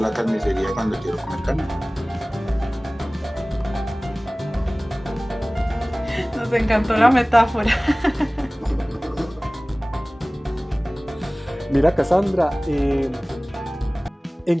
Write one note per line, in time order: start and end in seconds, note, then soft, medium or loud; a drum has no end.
0.00 0.13 C#2 medium
0.00 0.40 F#3 medium
0.00 0.26 A#3 medium
0.00 0.26 F4 soft
0.00 0.26 G#4 medium
0.00 0.08 F#5 medium
0.05 0.15 A#4 soft
0.05 0.15 C#5 medium
0.05 0.15 F#5 medium
0.05 pandeiro soft
0.05 shaker soft
0.16 muted cavaquinho stroke soft
0.16 pandeiro medium
0.16 tamborim medium
0.24 0.39 F#3 medium
0.24 0.50 A#3 medium
0.24 0.50 F4 medium
0.24 0.50 G#4 medium
0.24 0.53 C#5 medium
0.24 0.40 D#5 medium
0.24 0.53 F#5 medium
0.24 pandeiro medium
0.24 shaker medium
0.29 0.54 A#4 medium
0.39 0.75 F#2 loud
0.39 0.92 C#3 medium
0.39 0.67 F5 medium
0.39 pandeiro medium
0.39 tamborim medium
0.39 shaker medium
0.39 surdo loud
0.55 0.90 A#3 medium
0.55 0.91 F4 medium
0.55 0.91 G#4 medium
0.55 0.66 A#4 medium
0.55 0.66 C#5 medium
0.55 0.67 F#5 medium
0.55 pandeiro soft
0.55 tamborim medium
0.55 shaker soft
0.64 0.79 F4 soft
0.64 0.79 A#4 soft
0.64 0.78 C#5 medium
0.64 0.78 F#5 medium
0.64 1.32 C#6 loud
0.64 pandeiro medium
0.64 shaker medium
0.78 0.90 A#1 medium
0.78 0.92 A#4 soft
0.78 0.92 C#5 medium
0.78 0.92 F#5 medium
0.78 pandeiro medium
0.78 tamborim medium
0.78 shaker medium
0.93 1.26 A1 medium
0.93 1.43 A2 medium
0.93 1.29 G3 soft
0.93 1.29 C#4 medium
0.93 1.06 E4 medium
0.93 1.29 F4 medium
0.93 1.06 A4 soft
0.93 1.06 C#5 soft
0.93 1.06 G5 medium
0.93 pandeiro medium
0.93 tamborim medium
0.93 shaker medium
0.93 surdo medium
1.07 1.30 A4 medium
1.07 1.29 C#5 medium
1.07 1.28 G5 medium
1.07 pandeiro soft
1.07 shaker soft
1.18 pandeiro medium
1.18 tamborim medium
1.18 shaker medium
1.27 1.42 E2 medium
1.27 1.53 G3 medium
1.27 1.53 C#4 medium
1.27 1.43 C#5 medium
1.27 1.43 G5 medium
1.27 1.70 A#5 loud
1.27 pandeiro medium
1.27 shaker medium
1.31 1.53 F4 medium
1.31 1.44 A4 soft
1.44 1.78 E2 loud
1.44 1.57 E4 medium
1.44 1.57 A4 soft
1.44 1.58 C#5 medium
1.44 1.58 G5 medium
1.44 pandeiro medium
1.44 shaker medium
1.44 surdo medium
1.59 1.93 G3 medium
1.59 1.93 C#4 medium
1.59 1.93 F4 medium
1.59 1.69 A4 medium
1.59 1.70 C#5 medium
1.59 1.69 G5 medium
1.59 pandeiro soft
1.59 tamborim medium
1.59 shaker soft
1.68 2.09 A5 medium
1.68 muted cavaquinho stroke soft
1.68 pandeiro medium
1.68 tamborim medium
1.68 shaker medium
1.68 surdo medium
1.81 1.93 A1 medium
1.81 1.95 A4 medium
1.81 1.95 C#5 medium
1.81 1.94 G5 medium
1.81 pandeiro medium
1.81 tamborim medium
1.81 shaker medium
1.96 2.18 E2 medium
1.96 2.46 A2 medium
1.96 2.21 G3 medium
1.96 2.21 C#4 medium
1.96 2.08 E4 soft
1.96 2.21 F4 medium
1.96 2.08 A4 soft
1.96 2.09 C#5 soft
1.96 2.08 G5 medium
1.96 pandeiro medium
1.96 shaker medium
1.96 surdo medium
2.07 2.20 A4 medium
2.07 2.19 C#5 medium
2.07 2.35 F5 medium
2.07 2.20 G5 medium
2.07 pandeiro soft
2.07 shaker soft
2.20 muted cavaquinho stroke soft
2.20 pandeiro medium
2.20 tamborim medium
2.20 shaker medium
2.30 2.45 A2 medium
2.30 2.56 G3 medium
2.30 2.56 C#4 medium
2.30 2.56 F4 medium
2.30 2.59 A4 medium
2.30 2.59 C#5 medium
2.30 2.46 D5 medium
2.30 2.58 G5 medium
2.30 pandeiro medium
2.30 shaker medium
2.46 2.81 A1 medium
2.46 2.83 E5 medium
2.46 pandeiro medium
2.46 tamborim medium
2.46 shaker medium
2.46 surdo medium
2.60 2.96 G3 medium
2.60 2.96 C#4 medium
2.60 2.96 F4 medium
2.60 2.71 A4 medium
2.60 2.72 C#5 medium
2.60 2.72 G5 medium
2.60 pandeiro soft
2.60 tamborim medium
2.60 shaker soft
2.72 2.85 E4 soft
2.72 2.84 A4 medium
2.72 2.83 C#5 medium
2.72 2.82 G5 medium
2.72 pandeiro medium
2.72 shaker medium
2.84 2.96 C#2 medium
2.84 2.98 A4 medium
2.84 2.97 C#5 medium
2.84 2.97 G5 medium
2.84 pandeiro medium
2.84 tamborim medium
2.84 shaker medium
2.99 3.32 D2 medium
2.99 3.48 D3 medium
2.99 3.24 G3 medium
2.99 3.24 C4 soft
2.99 3.11 F4 medium
2.99 3.24 F4 medium
2.99 3.11 A4 medium
2.99 3.12 C5 medium
2.99 3.11 D5 medium
2.99 pandeiro medium
2.99 tamborim medium
2.99 shaker medium
2.99 surdo medium
3.13 3.36 A4 soft
3.13 3.35 C5 medium
3.13 3.34 D5 medium
3.13 pandeiro soft
3.13 shaker soft
3.22 3.37 D5 medium
3.22 pandeiro medium
3.22 tamborim medium
3.22 shaker medium
3.34 3.48 A1 medium
3.34 3.59 G3 medium
3.34 3.59 C4 medium
3.34 3.59 F4 medium
3.34 3.50 A4 medium
3.34 3.49 C5 medium
3.34 3.49 D5 medium
3.34 3.72 E5 medium
3.34 pandeiro medium
3.34 shaker medium
3.51 3.83 A1 loud
3.51 4.00 A2 medium
3.51 3.63 F4 medium
3.51 3.63 A4 soft
3.51 3.63 C5 medium
3.51 3.63 D5 medium
3.51 pandeiro medium
3.51 shaker medium
3.51 surdo medium
3.65 3.99 G3 medium
3.65 3.99 C4 medium
3.65 3.99 F4 medium
3.65 3.74 A4 medium
3.65 3.75 C5 medium
3.65 3.75 D5 medium
3.65 pandeiro soft
3.65 tamborim medium
3.65 shaker soft
3.74 3.99 G5 loud
3.74 muted cavaquinho stroke soft
3.74 pandeiro medium
3.74 tamborim medium
3.74 shaker medium
3.87 3.99 D2 medium
3.87 4.01 A4 medium
3.87 4.00 C5 medium
3.87 4.00 D5 medium
3.87 pandeiro medium
3.87 tamborim medium
3.87 shaker medium
4.02 4.24 A1 medium
4.02 4.52 D3 medium
4.02 4.27 G3 medium
4.02 4.27 C4 medium
4.02 4.14 F4 soft
4.02 4.27 F4 medium
4.02 4.14 A4 soft
4.02 4.14 C5 soft
4.02 4.14 D5 soft
4.02 4.08 F5 medium
4.02 pandeiro medium
4.02 shaker medium
4.02 surdo medium
4.15 4.27 A4 medium
4.15 4.27 C5 medium
4.15 4.27 D5 medium
4.15 pandeiro soft
4.15 shaker soft
4.26 4.75 E5 medium
4.26 muted cavaquinho stroke soft
4.26 pandeiro medium
4.26 tamborim medium
4.39 4.51 D3 medium
4.39 4.62 G3 medium
4.39 4.62 C4 medium
4.39 4.62 F4 medium
4.39 4.65 A4 medium
4.39 4.65 C5 medium
4.39 4.65 D5 medium
4.39 pandeiro medium
4.39 shaker medium
4.54 4.87 D2 medium
4.54 5.03 A2 soft
4.54 pandeiro medium
4.54 tamborim medium
4.54 shaker medium
4.54 surdo medium
4.67 5.01 G3 medium
4.67 5.01 C4 medium
4.67 5.02 F4 medium
4.67 4.78 A4 medium
4.67 4.79 C5 medium
4.67 4.79 D5 medium
4.67 pandeiro soft
4.67 tamborim medium
4.67 shaker soft
4.79 4.91 F4 medium
4.79 4.91 A4 medium
4.79 4.90 C5 medium
4.79 4.90 D5 medium
4.79 pandeiro medium
4.79 shaker medium
4.91 5.02 G#1 medium
4.91 5.04 A4 soft
4.91 5.04 C5 medium
4.91 5.04 D5 medium
4.91 pandeiro medium
4.91 tamborim medium
4.91 shaker medium
5.05 5.38 G1 medium
5.05 5.54 G3 medium
5.05 5.27 A#3 medium
5.05 5.17 F4 medium
5.05 5.27 F4 medium
5.05 5.27 A4 medium
5.05 5.17 A#4 medium
5.05 5.18 D5 soft
5.05 5.18 G5 medium
5.05 pandeiro medium
5.05 tamborim medium
5.05 shaker medium
5.05 surdo medium
5.19 5.43 A#4 medium
5.19 5.42 D5 medium
5.19 5.41 G5 medium
5.19 pandeiro soft
5.19 shaker soft
5.29 5.65 A#3 medium
5.29 5.65 F4 medium
5.29 5.65 A4 medium
5.29 5.42 D5 medium
5.29 pandeiro medium
5.29 tamborim medium
5.41 5.54 D2 medium
5.41 5.56 A#4 medium
5.41 5.55 D5 soft
5.41 5.56 E5 medium
5.41 5.55 G5 medium
5.41 pandeiro medium
5.41 shaker medium
5.55 5.90 D2 loud
5.55 6.05 D3 medium
5.55 5.69 F4 medium
5.55 5.69 A#4 medium
5.55 5.70 D5 medium
5.55 5.96 F5 loud
5.55 pandeiro medium
5.55 shaker medium
5.55 surdo loud
5.59 5.70 G5 medium
5.70 5.91 A#3 medium
5.70 5.91 F4 medium
5.70 5.91 A4 medium
5.70 5.81 A#4 medium
5.70 5.82 D5 medium
5.70 5.82 G5 medium
5.70 pandeiro soft
5.70 tamborim medium
5.70 shaker soft
5.81 muted cavaquinho stroke soft
5.81 pandeiro medium
5.81 tamborim medium
5.81 shaker medium
5.93 6.05 B1 medium
5.93 6.29 A#3 medium
5.93 6.29 D4 medium
5.93 6.29 E4 medium
5.93 6.07 A#4 medium
5.93 6.06 D5 medium
5.93 6.80 E5 loud
5.93 6.06 G5 medium
5.93 pandeiro medium
5.93 tamborim medium
5.93 shaker medium
6.08 6.30 C2 medium
6.08 6.57 C3 medium
6.08 6.20 E4 soft
6.08 6.20 A#4 soft
6.08 6.20 C5 soft
6.08 6.20 E5 medium
6.08 pandeiro medium
6.08 shaker medium
6.08 surdo medium
6.21 6.31 A#4 medium
6.21 6.32 C5 medium
6.21 6.32 E5 medium
6.21 pandeiro soft
6.21 shaker soft
6.33 6.68 A#3 medium
6.33 6.68 D4 medium
6.33 6.68 E4 medium
6.33 muted cavaquinho stroke soft
6.33 pandeiro medium
6.33 tamborim medium
6.33 shaker medium
6.44 6.56 C3 medium
6.44 6.71 A#4 medium
6.44 6.70 C5 medium
6.44 6.70 E5 medium
6.44 pandeiro medium
6.44 shaker medium
6.59 6.93 C2 loud
6.59 7.08 G3 medium
6.59 pandeiro medium
6.59 tamborim medium
6.59 shaker medium
6.59 surdo loud
6.72 7.07 A#3 medium
6.72 7.07 D4 medium
6.72 7.07 E4 medium
6.72 6.83 A#4 medium
6.72 6.84 C5 medium
6.72 6.84 E5 medium
6.72 pandeiro soft
6.72 tamborim medium
6.72 shaker soft
6.84 6.96 E4 soft
6.84 6.96 A#4 medium
6.84 6.95 C5 soft
6.84 6.94 E5 medium
6.84 pandeiro medium
6.84 shaker medium
6.96 7.08 G2 medium
6.96 7.09 A#4 medium
6.96 7.09 C5 medium
6.96 7.09 E5 medium
6.96 pandeiro medium
6.96 tamborim medium
6.96 shaker medium
7.11 7.44 D2 medium
7.11 7.60 D3 soft
7.11 7.26 A3 soft
7.11 7.26 C4 medium
7.11 7.27 F4 medium
7.11 pandeiro medium
7.11 tamborim medium
7.11 shaker medium
7.11 surdo medium
7.25 pandeiro soft
7.25 shaker soft
7.34 7.69 A3 medium
7.34 7.69 C4 medium
7.34 7.69 F4 medium
7.34 7.39 A5 loud
7.34 pandeiro medium
7.34 tamborim medium
7.34 shaker medium
7.44 7.59 D2 medium
7.44 7.71 G5 medium
7.44 pandeiro medium
7.44 shaker medium
7.62 7.95 D2 loud
7.62 8.11 A2 soft
7.62 pandeiro medium
7.62 shaker medium
7.62 surdo medium
7.75 7.88 F5 medium
7.75 pandeiro soft
7.75 tamborim medium
7.75 shaker soft
7.86 8.21 A3 medium
7.86 8.21 C4 soft
7.86 8.21 F4 medium
7.86 8.60 A5 medium
7.86 pandeiro medium
7.86 tamborim medium
7.99 8.11 A1 medium
7.99 pandeiro medium
7.99 shaker medium
8.14 8.58 A1 medium
8.14 8.63 D3 medium
8.14 pandeiro medium
8.14 shaker medium
8.14 surdo medium
8.28 pandeiro soft
8.28 shaker soft
8.39 8.74 A3 medium
8.39 8.74 C4 soft
8.39 8.74 F4 medium
8.39 pandeiro medium
8.39 tamborim medium
8.39 shaker medium
8.39 surdo medium
8.51 pandeiro medium
8.51 shaker medium
8.65 8.87 A1 medium
8.65 9.14 A2 medium
8.65 pandeiro medium
8.65 tamborim medium
8.65 shaker medium
8.65 surdo medium
8.79 9.13 A3 medium
8.79 9.13 C4 medium
8.79 9.13 F4 medium
8.79 pandeiro soft
8.79 tamborim medium
8.79 shaker soft
8.91 pandeiro soft
9.02 9.14 A#1 medium
9.02 pandeiro medium
9.02 tamborim medium
9.02 shaker medium
9.16 9.50 A1 medium
9.16 9.66 A2 soft
9.16 9.32 G3 medium
9.16 9.32 C4 medium
9.16 9.32 D#4 medium
9.16 pandeiro medium
9.16 tamborim medium
9.16 shaker medium
9.16 surdo medium
9.31 pandeiro soft
9.31 shaker soft
9.42 9.76 G3 soft
9.42 9.76 C4 medium
9.42 9.76 D#4 medium
9.42 9.56 C6 loud
9.42 pandeiro medium
9.42 tamborim medium
9.42 shaker medium
9.54 9.65 A1 medium
9.54 9.60 B5 medium
9.54 pandeiro medium
9.54 shaker medium
9.68 10.02 A1 loud
9.68 10.17 A2 soft
9.68 pandeiro medium
9.68 shaker medium
9.68 surdo loud
9.81 9.95 A5 medium
9.81 pandeiro soft
9.81 tamborim medium
9.81 shaker soft
9.93 10.18 G3 medium
9.93 10.18 C4 soft
9.93 10.18 D#4 soft
9.93 10.67 C6 medium
9.93 pandeiro medium
9.93 tamborim medium
10.05 10.17 C2 medium
10.05 pandeiro medium
10.05 shaker medium
10.20 10.64 D2 medium
10.20 10.69 D3 medium
10.20 10.42 A3 soft
10.20 10.42 C4 soft
10.20 10.42 F#4 medium
10.20 pandeiro medium
10.20 shaker medium
10.20 surdo medium
10.34 pandeiro soft
10.34 shaker soft
10.45 10.69 A3 soft
10.45 10.70 C4 soft
10.45 10.70 F#4 medium
10.45 pandeiro medium
10.45 tamborim medium
10.45 shaker medium
10.45 surdo medium
10.57 pandeiro medium
10.57 shaker medium
10.71 10.94 A1 loud
10.71 11.20 A2 soft
10.71 pandeiro medium
10.71 tamborim medium
10.71 shaker medium
10.71 surdo medium
10.85 11.19 A3 medium
10.85 11.19 C4 medium
10.85 11.20 F#4 medium
10.85 pandeiro soft
10.85 tamborim medium
10.85 shaker soft
10.96 pandeiro medium
11.08 11.20 D2 medium
11.08 pandeiro medium
11.08 tamborim medium
11.08 shaker medium
11.23 11.56 G1 medium
11.23 11.72 G3 medium
11.23 11.45 D4 medium
11.23 11.45 F4 soft
11.23 11.45 A#4 medium
11.23 pandeiro medium
11.23 tamborim medium
11.23 shaker medium
11.23 surdo medium
11.37 pandeiro soft
11.37 shaker soft
11.46 11.81 D4 medium
11.46 11.82 F4 medium
11.46 11.82 A#4 medium
11.46 11.51 C5 medium
11.46 pandeiro soft
11.46 tamborim medium
11.59 11.71 G1 medium
11.59 11.96 D5 medium
11.59 pandeiro medium
11.59 shaker medium
11.74 12.08 G1 medium
11.74 12.24 D3 medium
11.74 pandeiro medium
11.74 shaker medium
11.74 surdo medium
11.89 pandeiro soft
11.89 tamborim medium
11.89 shaker soft
11.99 12.34 D4 medium
11.99 12.34 F4 medium
11.99 12.34 A#4 medium
11.99 12.36 F5 medium
11.99 pandeiro medium
11.99 tamborim medium
12.11 12.23 D2 medium
12.11 pandeiro medium
12.11 shaker medium
12.26 12.70 D2 medium
12.26 12.75 G3 medium
12.26 pandeiro medium
12.26 shaker medium
12.26 surdo medium
12.40 12.52 A5 medium
12.40 pandeiro soft
12.40 shaker soft
12.51 12.76 D4 soft
12.51 12.76 F4 soft
12.51 12.76 A#4 medium
12.51 12.78 G5 medium
12.51 pandeiro medium
12.51 tamborim medium
12.51 shaker medium
12.51 surdo medium
12.63 pandeiro medium
12.63 shaker medium
12.77 12.99 D2 medium
12.77 13.27 D3 soft
12.77 13.14 F5 medium
12.77 pandeiro medium
12.77 tamborim medium
12.77 shaker medium
12.77 surdo loud
12.91 13.26 D4 medium
12.91 13.26 F4 medium
12.91 13.26 A#4 medium
12.91 pandeiro soft
12.91 tamborim medium
12.91 shaker soft
13.02 pandeiro medium
13.02 shaker medium
13.14 13.26 G2 medium
13.14 pandeiro medium
13.14 tamborim medium
13.14 shaker medium
13.29 13.62 C2 medium
13.29 13.78 C3 soft
13.29 13.45 A#3 medium
13.29 13.45 E4 soft
13.29 13.45 G4 medium
13.29 pandeiro medium
13.29 tamborim medium
13.29 shaker medium
13.29 surdo medium
13.43 pandeiro soft
13.43 shaker soft
13.54 14.02 A#3 soft
13.54 14.03 E4 medium
13.54 14.03 G4 medium
13.54 13.69 A5 medium
13.54 pandeiro medium
13.54 tamborim medium
13.54 shaker medium
13.65 13.78 C2 medium
13.65 14.04 G5 medium
13.65 pandeiro medium
13.65 shaker medium
13.80 14.08 C2 loud
13.80 14.08 G2 medium
13.80 pandeiro medium
13.80 shaker medium
13.80 surdo medium
13.95 pandeiro soft
13.95 tamborim medium
13.95 shaker soft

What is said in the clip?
la carnicería cuando quiero comer carne. Nos encantó la metáfora. Mira, Cassandra, eh, ¿en,